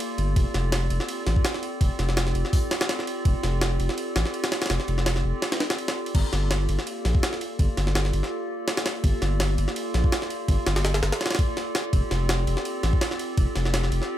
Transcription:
Already playing: A#3 F4 G4 A4 D5
0.00 ride
0.18 G1, ride
0.36 F1 C4 F4 G4 A4 D5, kick, ride
0.54 F1, snare, ride
0.72 snare, ride
0.90 F1 C4 F4 G4 A4 D5, ride
1.00 snare
1.09 ride
1.27 A1, snare, ride
1.36 kick
1.45 snare, ride
1.54 snare
1.63 ride
1.81 F1 C4 F4 G4 A4 D5, kick, ride
1.99 F1, snare, ride
2.09 snare
2.17 snare, ride
2.27 snare
2.35 F1 C4 F4 G4 A4 D5, ride
2.45 snare
2.53 kick, open hi-hat
2.71 C4 F4 G4 A4 D5, snare, ride
2.81 snare
2.89 snare, ride
2.99 snare
3.07 ride
3.25 F1 C4 F4 G4 A4 D5, kick, ride
3.43 F1, snare, ride
3.61 snare, ride
3.80 F1 C4 F4 G4 A4 D5, ride
3.89 snare
3.98 ride
4.16 A1, snare, ride
4.26 snare
4.34 ride
4.44 snare, ride
4.52 snare, ride
4.62 snare, ride
4.66 snare, ride
4.70 F1 C4 F4 G4 A4 D5, snare, ride
4.80 snare
4.88 F1, ride
4.98 snare
5.06 snare, ride
5.16 snare
5.24 F1 C4 F4 G4 A4 D5
5.42 snare, ride
5.52 snare, ride
5.60 C4 F4 G4 A4 D5, snare, ride
5.70 snare, ride
5.78 ride
5.88 snare, ride
6.06 ride
6.14 G1 A#3 F4 G4 A4 D5, kick, crash, ride
6.33 G1, snare, ride
6.51 snare, ride
6.68 G1 A#3 F4 G4 A4 D5, ride
6.79 snare
6.87 ride
7.05 A#1, snare, ride
7.15 kick
7.23 snare, ride
7.33 snare
7.41 ride
7.59 G1 A#3 F4 G4 A4 D5, kick, ride
7.77 G1, snare, ride
7.87 snare
7.95 snare, ride
8.05 snare
8.13 G1 A#3 F4 G4 A4 D5, ride
8.23 snare
8.49 A#3 F4 G4 A4 D5
8.68 snare, ride
8.77 snare, ride
8.86 snare, ride
9.03 G1 A#3 F4 G4 A4 D5, kick, ride
9.22 G1, snare, ride
9.40 snare, ride
9.58 G1 A#3 F4 G4 A4 D5, ride
9.68 snare
9.76 ride
9.94 A#1, snare, ride
10.04 kick
10.12 snare, ride
10.22 snare
10.30 ride
10.48 G1 A#3 F4 G4 A4 D5, kick, ride
10.66 G1, snare, ride
10.76 snare, ride
10.85 snare, ride
10.94 snare, ride
11.03 G1 A#3 F4 G4 A4 D5, snare, ride
11.12 snare, ride
11.21 snare, ride
11.26 snare, ride
11.31 snare, ride
11.35 snare, ride
11.39 A#3 F4 G4 A4 D5, kick, ride
11.57 snare, ride
11.75 A#3 F4 G4 A4 D5, snare, ride
11.93 F1 C4 F4 G4 A4 D5, kick, ride
12.11 F1, snare, ride
12.29 snare, ride
12.47 F1 C4 F4 G4 A4 D5, ride
12.57 snare
12.65 ride
12.83 A1, snare, ride
12.93 kick
13.01 snare, ride
13.11 snare
13.19 ride
13.37 F1 C4 F4 G4 A4 D5, kick, ride
13.56 F1, snare, ride
13.65 snare
13.74 snare, ride
13.84 snare
13.92 F1 C4 F4 G4 A4 D5, ride
14.02 snare

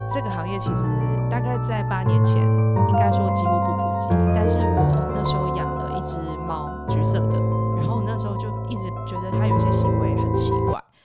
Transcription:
Already playing: A1 B4 G5 A5 C#6 E6
0.11 B5
0.30 G5
0.48 C#6
0.66 B1 E6
0.84 A5
1.01 D5
1.18 D6
1.35 A5
1.54 E6
1.71 A5
1.88 E6
2.05 A2 C6
2.24 G5
2.41 D5
2.58 D6
2.76 G2 A#5
2.93 F5
3.11 C4 C5
3.28 C6
3.45 F5
3.62 A#5
3.78 F5
3.94 A#5
4.10 F2 G#5
4.27 D#5
4.43 D#4 A#4
4.60 A#5
4.77 D2 F#5
4.93 E5
5.09 C4 C5
5.25 C6
5.42 E5
5.59 F#5
5.76 E5
5.94 F#5
6.10 E5
6.28 C6
6.47 E5
6.67 F#5
6.87 A1 B5
7.09 E5
7.30 C4 C5
7.52 C6
7.72 E5
7.93 B5
8.15 E5
8.36 B5
8.56 E5
8.76 C6
8.96 E5
9.15 B5
9.32 A1 C5
9.50 C5 B5
9.55 E2
9.67 G4
9.78 C4
9.84 C5 B5
10.00 C5
10.17 C5 B5
10.34 G4
10.45 C4
10.51 C5 B5
10.67 E2 G5

